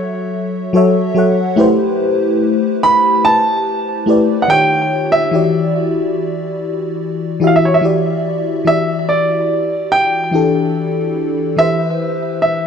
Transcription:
Already playing: fm electric piano F#3 F#4 A4 C#5 E5, grand piano C#5
0.73 fm electric piano F#3 F#4 A4 C#5 E5
1.15 fm electric piano F#3 F#4 A4 C#5 F#5
1.56 fm electric piano A3 E4 G4 B4 C5
2.83 grand piano B5
3.25 grand piano A5
4.06 fm electric piano A3 E4 G4 B4
4.10 fm electric piano D5
4.42 grand piano F#5
4.48 fm electric piano D#3 D#4 F4 G4 C#5, grand piano G5
5.12 grand piano E5
5.31 fm electric piano E3 E4 F#4 G4
5.35 fm electric piano D5
7.40 fm electric piano E3 E4 F#4 G4
7.44 fm electric piano E5, grand piano F5
7.56 grand piano E5
7.65 grand piano C#5
7.74 grand piano E5
7.81 fm electric piano E3 E4 F#4 G4 D5
8.65 fm electric piano E3 E4 F#4 G4 D5, grand piano E5
9.09 grand piano D5
9.92 grand piano G5
10.31 fm electric piano E3 D4 E4 G4
10.35 fm electric piano A4
11.56 fm electric piano E3 E4 G4 B4 C5, grand piano E5
12.42 grand piano E5

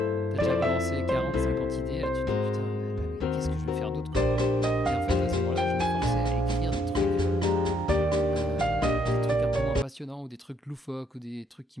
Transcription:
Already playing: upright bass G2, nylon-string guitar G2 A#3 E4 A4, grand piano C5
0.38 upright bass F2, nylon-string guitar F3 C4 E4 A4, grand piano D5
0.46 grand piano C5
0.50 grand piano D5
0.62 nylon-string guitar C4 E4 A4, grand piano E5
1.09 upright bass C2, grand piano C5
1.34 upright bass C2, nylon-string guitar C3 C4 E4 A4
1.57 upright bass C2
2.03 grand piano C5
2.27 upright bass G#2, nylon-string guitar G#3 C4 F#4 A#4
2.97 upright bass D#2
3.20 upright bass D#2, nylon-string guitar D#3 C4 F#4 A#4
3.44 upright bass D#2
3.68 nylon-string guitar C4 F#4 A#4
4.13 upright bass A#1, nylon-string guitar A#3 D4 G4 C5, vibraphone D4 A#4 C5, grand piano D5, kick, snare
4.18 vibraphone G5
4.38 nylon-string guitar D4 G4 C5, cross-stick, snare
4.62 grand piano D#5, snare
4.85 upright bass F2, grand piano F5, kick, snare
5.08 upright bass F2, nylon-string guitar F3 D4 G4 C5, kick, cross-stick, snare
5.31 upright bass F2, nylon-string guitar D4 G4 C5, snare
5.55 grand piano G5, snare
5.79 grand piano G#5, kick, snare
5.99 upright bass A#1, nylon-string guitar A#2 G#3 D4, vibraphone D4 C5, kick, cross-stick, snare
6.05 vibraphone F5
6.25 snare
6.49 snare
6.72 upright bass F2, kick, snare
6.95 upright bass F2, nylon-string guitar F3 G#3 D4 G4, kick, cross-stick, snare
7.18 upright bass F2, snare
7.42 nylon-string guitar G#3 D4 G4, vibraphone A#5, cross-stick, snare
7.55 vibraphone G5
7.65 kick, snare
7.88 upright bass D#2, nylon-string guitar D#3 A#3 D4 G4, vibraphone A#4 D5, grand piano D5, kick, snare
7.93 vibraphone G5
8.11 nylon-string guitar A#3 D4 G4, cross-stick, snare
8.35 snare
8.58 upright bass A#1, grand piano F5, kick, snare
8.82 upright bass A#1, nylon-string guitar A#2 A#3 D4 G4, grand piano D#5, kick, cross-stick, snare
9.05 upright bass A#1, nylon-string guitar A#3 D4 G4, vibraphone A#4 D5 G5, snare
9.28 grand piano D5, snare
9.52 grand piano C#5, kick, snare
9.74 upright bass A#1, nylon-string guitar A#3 C#4 G#4, vibraphone C#4 A#4, kick, cross-stick, snare
9.79 vibraphone C6

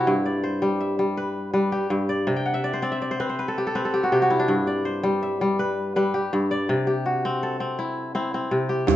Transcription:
Already playing: kora C3 C4 E4 F#4 G4 A4 C5
0.07 kora G2
0.26 kora D5
0.44 kora C5
0.62 kora G3
0.80 kora E5
0.99 kora G3
1.17 kora B4
1.53 kora G3 B4
1.72 kora G4
1.90 kora G2
2.09 kora D5
2.27 kora C3
2.36 kora G5
2.45 kora F#5
2.54 kora E5
2.64 kora D5
2.73 kora C5
2.82 kora C4 D5
2.92 kora E5
3.02 kora D5
3.11 kora C5
3.20 kora C4 B4
3.29 kora C5
3.39 kora B4
3.48 kora A4
3.58 kora G4
3.67 kora A4
3.75 kora C4 B4
3.85 kora A4
3.94 kora G4
4.03 kora F#4
4.12 kora C3 G4
4.22 kora F#4
4.30 kora E4
4.39 kora D4
4.48 kora G2
4.67 kora D5
4.85 kora C5
5.03 kora G3
5.23 kora E5
5.41 kora G3
5.59 kora B4
5.96 kora G3 B4
6.14 kora G4
6.33 kora G2
6.51 kora D5
6.69 kora C3
6.87 kora G4
7.06 kora F#4
7.25 kora C4
7.43 kora A4
7.60 kora C4
7.79 kora E4
8.15 kora C4 E4
8.34 kora C4
8.51 kora C3
8.69 kora G4
8.87 kora G2, djembe slap, djembe bass

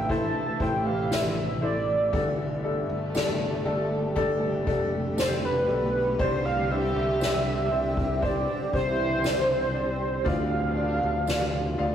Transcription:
Already playing: fingered electric bass A1, upright piano A2 E3 E4 A4 C5, ambient pad C3 E3 A3 E5, soft synth lead G5
0.09 upright piano E4 A4 C5, soft synth lead A5, kick, ride
0.35 ride
0.60 fingered electric bass A1, french horn section G3 G4, upright piano E4 A4 C5, soft synth lead G5, kick, ride
0.86 soft synth lead F5
1.11 upright piano E4 A4 C5, soft synth lead E5, snare, tambourine
1.61 upright piano E4 A4 C5, soft synth lead D5, ride
2.12 fingered electric bass G1, upright piano G2 D3 D4 G4 A4, ambient pad D3 G3 A3 G4, french horn section A3 A4, kick, ride
2.63 upright piano D4 G4 A4, ride
2.89 fingered electric bass G1
3.14 upright piano D4 G4 A4, snare, ride, tambourine
3.65 fingered electric bass G1, upright piano D4 G4 A4, ride
4.16 upright piano D4 G4 A4, kick, ride
4.42 ride
4.66 fingered electric bass F1, upright piano D4 G4 A4, kick, ride
5.17 upright piano D4 G4 A4, soft synth lead C5, snare, ride, tambourine
5.45 soft synth lead B4
5.68 fingered electric bass B1, upright piano D4 G4 A4, soft synth lead B4, ride
6.19 fingered electric bass C2, upright piano G2 D4 G4 C5, french horn section G3 G4, ambient pad C4, soft synth lead C5, kick, ride
6.45 soft synth lead F5
6.70 upright piano D4 G4 C5, soft synth lead E5, ride
6.96 fingered electric bass C2
7.20 upright piano D4 G4 C5, snare, ride, tambourine
7.70 fingered electric bass C2, upright piano D4 G4 C5, ride
7.97 kick
8.21 upright piano D4 G4 C5, soft synth lead D5, kick, ride
8.49 ride
8.72 fingered electric bass C2, french horn section E3 E4, upright piano D4 G4 C5, soft synth lead C5, kick, ride
9.23 upright piano D4 G4 C5, snare, ride, tambourine
9.74 upright piano D4 G4 C5, ride
10.24 fingered electric bass D2, upright piano A2 D4 F4 D5, french horn section D3 D4, ambient pad F3 A3 F4, soft synth lead F5, kick, ride
10.75 upright piano D4 F4 D5, ride
11.03 fingered electric bass D2
11.27 upright piano D4 F4 D5, snare, ride, tambourine
11.78 fingered electric bass D2, upright piano D4 F4 F5, ride

